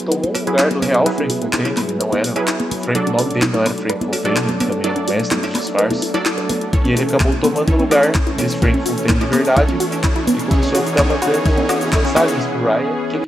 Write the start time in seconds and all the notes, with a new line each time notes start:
Already playing: F#3 B3 E4 G#4 B4, riser
0.12 B4, closed hi-hat
0.24 E4, closed hi-hat, high conga
0.35 F#4, open hi-hat, cowbell
0.47 F#3 E4 G#4 B4, closed hi-hat
0.59 E4, clap, closed hi-hat
0.71 B3, closed hi-hat
0.82 B3, open hi-hat, cowbell, high conga
0.94 closed hi-hat
1.06 F#3 E4 G#4 B4, closed hi-hat
1.18 D4, closed hi-hat
1.30 F#4, open hi-hat
1.42 closed hi-hat
1.53 E4, clap, closed hi-hat, high conga
1.65 E4, closed hi-hat, cowbell
1.77 B3, clap, open hi-hat, high woodblock
1.89 closed hi-hat
2.01 B4, closed hi-hat
2.12 E4, closed hi-hat, high conga
2.24 F#4, open hi-hat
2.36 F#3 E4 G#4 B4, closed hi-hat, cowbell
2.47 E4, clap, closed hi-hat
2.60 B3, closed hi-hat
2.71 B3, open hi-hat, high conga
2.83 closed hi-hat
2.95 F#3 A3 D4 E4 A4 D5, closed hi-hat
3.07 D4, closed hi-hat
3.19 F#4, open hi-hat
3.31 closed hi-hat
3.42 E4, clap, closed hi-hat, high conga
3.54 E4, closed hi-hat
3.66 B3, open hi-hat, high woodblock
3.78 closed hi-hat
3.90 B4, closed hi-hat
4.01 E4, closed hi-hat, high conga
4.13 F#4, open hi-hat, cowbell
4.25 F#3 D4 A4 D5, closed hi-hat
4.36 E4, clap, closed hi-hat
4.49 B3, closed hi-hat
4.60 B3, open hi-hat, cowbell, high conga
4.72 closed hi-hat
4.84 F#3 D4 E4 A4 D5, closed hi-hat
4.96 D4, closed hi-hat
5.08 F#4, open hi-hat
5.20 closed hi-hat
5.31 E4, clap, closed hi-hat, high conga
5.43 E4, closed hi-hat, cowbell
5.55 B3, clap, open hi-hat, high woodblock
5.67 closed hi-hat
5.79 B4, closed hi-hat
5.90 E4, closed hi-hat, high conga
6.02 E4, open hi-hat
6.14 F#3 D4 E4 A4 D5, closed hi-hat, cowbell
6.26 E4, clap, closed hi-hat
6.38 B4, closed hi-hat
6.49 B4, open hi-hat, high conga
6.61 closed hi-hat
6.73 E3 C#4 E4 A4 C#5, kick, closed hi-hat, cabasa
6.85 C#4, closed hi-hat
6.97 F#4, open hi-hat, cabasa
7.09 closed hi-hat, cabasa
7.20 E4, kick, clap, closed hi-hat, high conga, cabasa
7.32 E4, closed hi-hat
7.44 B3, open hi-hat, cabasa, high woodblock
7.56 closed hi-hat, cabasa
7.68 E3 C#4 E4 A4 C#5, kick, closed hi-hat, cabasa
7.79 C#4, closed hi-hat, high conga
7.91 F#4, open hi-hat, cowbell, cabasa, high woodblock
8.03 closed hi-hat, cabasa
8.15 E4, kick, clap, closed hi-hat, cabasa, high woodblock
8.27 E4, closed hi-hat
8.38 B3, open hi-hat, cowbell, high conga, cabasa
8.50 closed hi-hat, cabasa
8.62 E3 C#4 E4 A4 C#5, kick, closed hi-hat, cabasa
8.74 C#4, closed hi-hat
8.86 F#4, open hi-hat, cabasa
8.98 closed hi-hat, cabasa
9.09 E4, kick, clap, closed hi-hat, high conga, cabasa
9.21 E4, closed hi-hat, cowbell, high woodblock
9.33 B3, clap, open hi-hat, cabasa, high woodblock
9.45 closed hi-hat, cabasa
9.56 E3 C#4 E4 A4 C#5, kick, closed hi-hat, cabasa
9.68 C#4, closed hi-hat, high conga
9.80 F#4, open hi-hat, cabasa
9.92 closed hi-hat, cowbell, cabasa
10.04 E4, kick, clap, closed hi-hat, cabasa
10.16 E4, closed hi-hat
10.27 B3, open hi-hat, high conga, cabasa
10.39 closed hi-hat, cabasa
10.51 E3 B3 C#4 E4 G#4 C#5, kick, closed hi-hat, cabasa
10.63 C#4, closed hi-hat
10.75 F#4, open hi-hat, cabasa
10.87 closed hi-hat, cabasa
10.98 E3 C#4 E4 G#4 C#5, kick, clap, closed hi-hat, high conga, cabasa
11.10 C#4, closed hi-hat
11.22 F#4, open hi-hat, cabasa, high woodblock
11.34 closed hi-hat, cabasa
11.46 E3 C#4 E4 G#4 C#5, kick, closed hi-hat, cabasa
11.57 C#4, closed hi-hat, high conga
11.69 F#4, open hi-hat, cowbell, cabasa, high woodblock
11.81 closed hi-hat, cabasa
11.93 E3 C#4 E4 G#4 C#5, kick, clap, closed hi-hat, cabasa, high woodblock
12.05 C#4, closed hi-hat
12.16 F#4, open hi-hat, cowbell, high conga, cabasa
12.28 closed hi-hat, cabasa